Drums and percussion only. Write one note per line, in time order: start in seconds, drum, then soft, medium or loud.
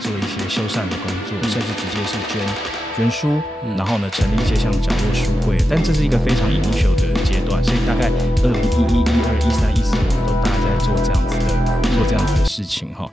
0.04 snare medium
0.04 closed hi-hat medium
0.22 snare medium
0.22 closed hi-hat soft
0.39 snare medium
0.39 closed hi-hat medium
0.56 snare medium
0.74 snare medium
0.74 closed hi-hat medium
0.91 snare medium
0.91 closed hi-hat soft
1.08 snare medium
1.08 closed hi-hat medium
1.43 snare loud
1.43 closed hi-hat medium
1.52 snare medium
1.61 snare medium
1.61 closed hi-hat soft
1.70 snare medium
1.78 snare medium
1.78 closed hi-hat medium
1.87 snare medium
1.96 snare loud
2.04 snare medium
2.13 snare medium
2.13 closed hi-hat medium
2.22 snare medium
2.30 snare loud
2.30 closed hi-hat soft
2.39 snare medium
2.48 snare loud
2.48 closed hi-hat medium
2.56 snare medium
2.65 snare loud
2.74 snare medium
3.86 snare medium
3.95 high tom medium
4.13 snare medium
4.21 kick loud
4.21 closed hi-hat medium
4.38 cross-stick medium
4.38 snare medium
4.47 kick loud
4.56 closed hi-hat medium
4.73 closed hi-hat soft
4.90 snare loud
4.99 closed hi-hat medium
4.99 open hi-hat soft
5.25 closed hi-hat medium
5.42 closed hi-hat soft
5.59 kick loud
5.59 closed hi-hat medium
5.77 cross-stick medium
5.86 open hi-hat soft
5.94 closed hi-hat medium
6.12 closed hi-hat soft
6.29 snare loud
6.29 closed hi-hat medium
6.64 closed hi-hat medium
6.73 open hi-hat medium
6.81 kick loud
6.81 open hi-hat medium
6.98 kick loud
6.98 closed hi-hat medium
7.16 cross-stick medium
7.16 snare medium
7.24 kick loud
7.33 closed hi-hat medium
7.50 closed hi-hat soft
7.68 snare loud
7.68 closed hi-hat medium
7.76 open hi-hat soft
8.02 closed hi-hat medium
8.20 closed hi-hat soft
8.37 kick loud
8.37 closed hi-hat medium
8.54 cross-stick medium
8.63 open hi-hat soft
8.72 closed hi-hat medium
8.89 kick medium
8.89 closed hi-hat soft
9.06 snare loud
9.06 closed hi-hat medium
9.24 closed hi-hat soft
9.41 closed hi-hat medium
9.50 open hi-hat medium
9.58 kick loud
9.58 open hi-hat medium
9.76 kick loud
9.76 closed hi-hat medium
9.93 cross-stick medium
9.93 snare medium
10.02 kick loud
10.10 closed hi-hat medium
10.28 closed hi-hat soft
10.45 snare loud
10.45 closed hi-hat medium
10.54 open hi-hat soft
10.80 closed hi-hat medium
10.97 closed hi-hat soft
11.14 kick loud
11.14 closed hi-hat medium
11.32 cross-stick medium
11.40 open hi-hat soft
11.49 closed hi-hat medium
11.66 closed hi-hat soft
11.84 snare loud
11.84 closed hi-hat medium
12.19 closed hi-hat medium
12.28 open hi-hat medium
12.36 kick loud
12.36 open hi-hat medium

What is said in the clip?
做一些修缮的工作，甚至直接是捐捐书，嗯、然后呢，成立一些像角落书柜。但这是一个非常 initial 的阶段，所以大概二零一一、一二、一三、一四，我们都大概在做这样子的做这样子的事情哈。